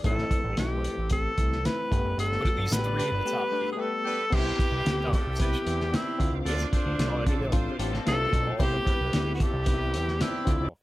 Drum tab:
CC |----------------|----------------|x---------------|----------------|
HH |x-x-x-x-x-x-x-x-|x-x-x-x---------|--x-x-x-x-x-x-x-|x-x-x-x-x-x-x-x-|
SD |-o--o------oo---|-o--o-----------|----o------oo---|-o--o------oo---|
BD |o-o-----o-o---o-|--o-------------|o-o---o-o-----o-|--o---o-o-----o-|

CC |----------------|
HH |x-x-x-x-x-x-x-x-|
SD |----o------oo---|
BD |o-o---o-o-----o-|